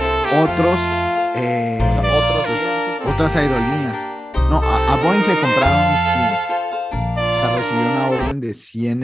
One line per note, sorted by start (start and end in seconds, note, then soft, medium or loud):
0.00 0.17 C2 medium
0.00 0.28 C4 medium
0.00 0.27 E4 medium
0.00 0.27 G4 medium
0.00 0.26 A4 loud
0.00 0.28 C5 medium
0.04 0.27 E5 medium
0.24 0.45 A#3 medium
0.24 0.44 G4 loud
0.24 0.48 E5 medium
0.29 0.47 G4 soft
0.29 0.47 C5 medium
0.45 1.04 F2 medium
0.45 1.54 A3 medium
0.45 1.54 F4 medium
0.45 0.90 F4 medium
0.45 0.89 A4 medium
0.45 0.91 C5 medium
0.49 0.91 F5 medium
0.90 1.15 F4 medium
0.90 1.15 A4 soft
0.90 1.15 C5 soft
0.90 1.14 F5 medium
1.15 1.35 A4 soft
1.15 1.34 C5 soft
1.15 1.35 F5 soft
1.36 1.78 F4 medium
1.36 1.79 A4 medium
1.36 1.79 C5 medium
1.36 1.80 F5 medium
1.79 2.35 A#1 medium
1.79 2.20 F4 medium
1.79 2.22 A#4 medium
1.79 2.21 C5 medium
1.79 2.23 D5 medium
2.04 2.48 F4 medium
2.04 2.47 D5 loud
2.22 2.63 F4 medium
2.22 2.64 A#4 medium
2.22 2.65 C5 medium
2.22 2.64 D5 medium
2.45 2.99 D4 medium
2.45 2.98 A#4 medium
2.65 3.06 F4 medium
2.65 3.06 A#4 medium
2.65 3.07 C5 medium
2.65 3.06 D5 medium
3.00 3.10 C4 medium
3.00 3.09 A4 medium
3.07 3.63 G1 medium
3.07 4.17 A#3 medium
3.07 3.50 D4 medium
3.07 4.16 G4 medium
3.07 3.50 A#4 medium
3.07 3.51 D5 medium
3.07 3.52 G5 medium
3.51 3.75 D4 medium
3.51 3.72 A#4 medium
3.51 3.71 D5 medium
3.51 3.71 G5 medium
3.72 3.92 A#4 soft
3.72 3.93 D5 soft
3.72 3.92 G5 medium
3.93 4.33 D4 medium
3.93 4.33 A#4 medium
3.93 4.34 D5 medium
3.93 4.35 G5 medium
4.34 4.92 C2 medium
4.34 4.76 D#4 medium
4.34 4.76 G4 medium
4.34 4.77 C5 medium
4.34 4.76 D#5 medium
4.62 5.08 C4 medium
4.62 5.04 A4 medium
4.77 5.01 D#4 medium
4.77 5.01 G4 medium
4.77 5.00 C5 medium
4.77 5.00 D#5 medium
5.01 5.18 G4 soft
5.01 5.46 A#4 medium
5.01 5.20 C5 soft
5.01 5.20 D#5 soft
5.06 5.47 D#4 medium
5.20 5.44 D#4 medium
5.20 5.43 G4 medium
5.20 5.42 C5 medium
5.20 5.41 D#5 medium
5.42 5.61 G4 soft
5.42 5.61 C5 soft
5.42 5.64 C5 loud
5.42 5.61 D#5 soft
5.47 5.69 D#4 medium
5.61 6.05 F4 medium
5.61 6.04 A4 medium
5.61 6.05 C5 medium
5.61 6.06 F5 medium
5.61 6.73 F5 medium
5.65 6.21 F2 medium
5.65 6.75 A4 medium
6.05 6.29 F4 medium
6.05 6.29 A4 medium
6.05 6.29 C5 medium
6.05 6.28 F5 medium
6.29 6.49 A4 soft
6.29 6.49 C5 medium
6.29 6.49 F5 medium
6.49 6.74 F4 medium
6.49 6.72 A4 medium
6.49 6.71 C5 medium
6.49 6.70 F5 medium
6.71 6.91 A4 soft
6.71 6.92 C5 medium
6.71 6.91 F5 soft
6.91 7.49 A#1 medium
6.91 7.34 D4 medium
6.91 7.36 A#4 medium
6.91 7.35 D5 medium
6.91 7.36 F5 medium
7.18 7.64 F4 medium
7.18 7.59 D5 medium
7.36 7.74 D4 medium
7.36 7.76 A#4 medium
7.36 7.76 D5 medium
7.36 7.75 F5 medium
7.58 8.10 A#4 medium
7.62 8.14 D4 medium
7.76 8.19 D4 medium
7.76 8.19 A#4 medium
7.76 8.20 D5 medium
7.76 8.21 F5 medium
8.11 8.26 C4 medium
8.11 8.21 A4 medium
8.20 8.31 C2 medium
8.20 8.29 G4 medium
8.20 8.31 A#4 medium
8.20 8.31 C5 medium
8.20 8.31 E5 medium
8.20 8.31 G5 medium
8.25 8.31 A#3 medium
8.25 8.31 A4 medium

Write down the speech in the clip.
otros. Eh, o sea, otros 100, pues, dices tú. Otras aerolíneas. No, a, Boeing le compraron 100. O sea, recibió una orden de 100.